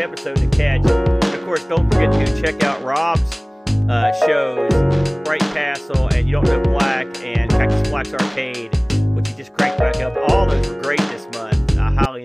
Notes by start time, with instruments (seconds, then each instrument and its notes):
Already playing: upright piano F#3 C#4 F4 G#4 A#4 C#5
0.17 closed hi-hat
0.36 upright bass F1, kick, closed hi-hat
0.53 upright bass F#1, kick, closed hi-hat
0.84 upright piano F#3 C#4 F4, kick, closed hi-hat
0.89 upright piano A#4
1.06 kick
1.22 snare, clap, closed hi-hat
1.56 closed hi-hat
1.77 upright bass A1, kick
1.91 upright bass G#1, upright piano G#3 D#4 F#4, kick, closed hi-hat
1.96 upright piano C#5
2.12 snare
2.26 upright bass A#1, closed hi-hat
2.46 closed hi-hat
2.61 snare, clap, closed hi-hat
2.96 closed hi-hat
3.15 kick, closed hi-hat
3.32 closed hi-hat
3.67 upright bass G#1, closed hi-hat
4.02 upright piano C#5 F#5
4.22 upright piano A#4 D#5
4.57 upright piano G#4 C#5
4.69 upright bass F#1, upright piano F#3 C#4 F4, kick, closed hi-hat
4.74 upright piano A#4
4.91 snare
5.05 closed hi-hat
5.26 closed hi-hat
5.40 snare, clap, closed hi-hat
5.75 closed hi-hat
5.94 upright bass F1, kick, closed hi-hat
6.11 upright bass F#1, kick, closed hi-hat
6.42 upright piano F#3 C#4 F4, kick, closed hi-hat
6.47 upright piano A#4
6.65 kick
6.80 snare, clap, closed hi-hat
7.14 closed hi-hat
7.35 upright bass A1, kick
7.49 upright bass G#1, upright piano G#3 D#4 F#4, kick, closed hi-hat
7.54 upright piano C#5
7.70 snare
7.85 upright bass A#1, closed hi-hat
8.05 closed hi-hat
8.19 snare, clap, closed hi-hat
8.54 closed hi-hat
8.73 kick, closed hi-hat
8.90 upright bass G#1, closed hi-hat
9.25 closed hi-hat
9.59 upright piano C#5 F#5, snare, clap, closed hi-hat
9.78 upright piano A#4 D#5, kick
9.94 upright bass A#1, closed hi-hat
10.15 upright piano G#4 C#5
10.27 upright bass F#1, upright piano F#3 C#4 F4, kick, closed hi-hat
10.32 upright piano A#4
10.49 snare
10.63 closed hi-hat
10.84 closed hi-hat
10.98 snare, clap, closed hi-hat
11.33 closed hi-hat
11.52 upright bass F1, kick, closed hi-hat
11.69 upright bass F#1, kick, closed hi-hat
12.01 upright piano F#3 C#4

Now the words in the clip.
episode to catch. And of course, don't forget to check out Rob's uh, shows, Sprite Castle, and You Don't Know Flack, and Cactus Flax Arcade, which he just cranked back up. All those were great this month. I highly